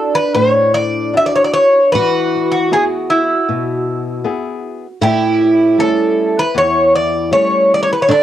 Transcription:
Already playing: D4 E4 F#4 A4
0.15 B4
0.35 A2 C#5
0.74 D5
1.14 D4 E4 F#4 E5
1.26 D5
1.36 C#5
1.44 D5
1.54 C#5
1.92 E3 F#4 B4
2.52 F#4
2.71 B3 E4 G#4
3.10 E4
3.49 B2
4.24 B3 E4 G#4
5.01 A2 E4 G4
5.78 G3 A3 C#4 A4
6.39 B4
6.55 E2 C#5
6.96 D5
7.31 G3 A3 C#4 C#5
7.74 D5
7.83 C#5
7.93 B4
8.02 C#5
8.09 D3 D4 D5

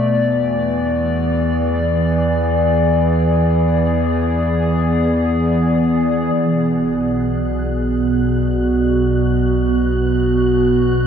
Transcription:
Already playing: B3 D5
0.01 E2
0.05 E3
0.91 G#4
6.33 B1 B2 F#6
8.04 F#4

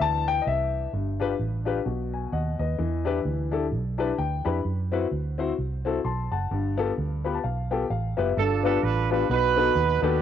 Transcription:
Already playing: E3 B3 D4
0.00 D2 A5
0.28 G5
0.42 D#5
0.47 C2 E5
0.93 G1 G2
1.20 D4 F4 G4 B4
1.39 A1
1.65 D4 F4 G4 B4
1.85 B1 B2
2.13 G#5
2.32 D#2 D#5 F#5
2.59 D#2 B4 D#5
2.78 E2 E3
3.05 D4 E4 G4 B4
3.25 D2
3.51 D4 E4 G4 A4
3.72 B1
3.98 D4 E4 G4 B4 A5
4.18 D2 G5
4.45 F2 D4 E4 G4 B4 B5
4.65 F#2
4.92 C4 E4 F#4 B4
5.11 D2
5.38 C4 E4 F#4 C5
5.58 C2
5.85 C4 E4 F#4 A4
6.04 B1 A5 C6
6.31 F#1 F#5 A5
6.51 G1 G2
6.77 B3 F4 G4 A4
6.98 D2
7.25 B3 F4 G4 B4 B5
7.34 A5
7.44 B1 F5
7.71 B3 F4 G4 A4 G5
7.90 A1 F5
8.17 F#1 B3 F4 G4 B4 E5
8.37 G1 G2 D4 F4 A4
8.63 B3 D4 F4 G4 A4 B4
8.83 A1 B4
9.10 B3 D4 F4 G4 B4
9.29 B1 B2 D#4 F#4 B4
9.56 B3 D#4 F#4 A4 B4
9.75 D#2
10.02 D#2 B3 D4 D#4 F#4 G4 A4 B4

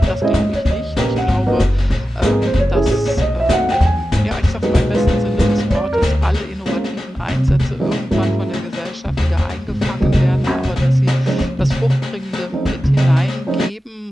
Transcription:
0.02 A#2, brush sweep, kick, snare
0.07 C#5
0.22 G#3 C4 C#4 E4 D#5
0.33 G#2, kick, snare, hi-hat pedal
0.53 C#5, muted upright bass stroke, snare
0.65 D#2, brush sweep, kick, snare
0.71 D#5
0.96 A#1 A#3 B3 C#4 G4, kick, snare, hi-hat pedal
1.16 F#5, snare
1.28 G#1, brush sweep, kick, snare
1.46 A#3 B3 D#4 F#4
1.59 F#1, kick, snare, hi-hat pedal
1.78 snare
1.90 A#1, brush sweep, kick, snare
2.22 G#1 A#3 B3 D#4 G#4, kick, snare, hi-hat pedal
2.42 C5, snare
2.53 F#1, brush sweep, kick, snare
2.59 C#5
2.74 A3 C#4 E4 G#4
2.86 A1, kick, snare, hi-hat pedal
2.91 G#4
3.05 C#5, snare
3.17 B1, brush sweep, kick, snare
3.22 D#5
3.40 E5
3.49 F#2 A3 C4 D#4 F#4, kick, snare, hi-hat pedal
3.53 F#5
3.69 G5, snare
3.80 E2, brush sweep, kick, snare
3.86 G#5
4.12 G#2, kick, snare, hi-hat pedal
4.31 muted upright bass stroke, snare
4.43 F#2, brush sweep, kick, snare
4.62 G#3 B3 D#4 F#4, snare
4.74 B2, kick, snare, hi-hat pedal
4.94 G#3 B3 D4 F4, snare
5.07 A#2, brush sweep, kick, snare
5.39 G#2 G#3 B3 D4 F4, kick, snare, hi-hat pedal
5.49 snare
5.58 snare
5.60 snare
5.70 F2 C#5, brush sweep, kick, snare
5.75 D5
5.93 A#4
6.02 D2, kick, snare, hi-hat pedal
6.22 snare
6.34 brush sweep, snare
6.66 G#3 A#3 C4 C#4 F4, snare
6.84 snare
6.97 brush sweep, snare
7.16 A#2
7.28 C3, snare
7.48 C#3
7.59 B2, brush sweep, snare
7.80 E3 G#3 B3 C#4 D#4
7.91 snare
8.11 G#2 F#3 G#3 A#3 C#4 E4, snare
8.22 brush sweep, snare
8.53 snare
8.73 snare
8.85 brush sweep, snare
9.05 C#2
9.17 D#2, snare
9.37 F2, snare
9.49 F#2, brush sweep, snare
9.68 G#2
9.81 B2, snare
10.00 C#3 F#3 G#3 A#3 C4 D#4
10.12 C3, brush sweep, snare
10.32 D#2
10.44 F#2, snare
10.63 A#2, snare
10.76 C3, brush sweep, snare
11.07 snare
11.26 F3 G#3 C4 C#4 D#4, snare
11.38 F3, brush sweep, snare
11.59 C#3
11.70 C3, snare
11.90 snare
12.02 brush sweep, snare
12.33 snare
12.52 F3 A3 C4 C#4 D#4
12.65 F3, brush sweep, snare
12.84 C#3
12.97 C3, snare
13.16 snare
13.28 brush sweep, snare
13.46 F3 A3 C4 C#4 D#4
13.60 snare

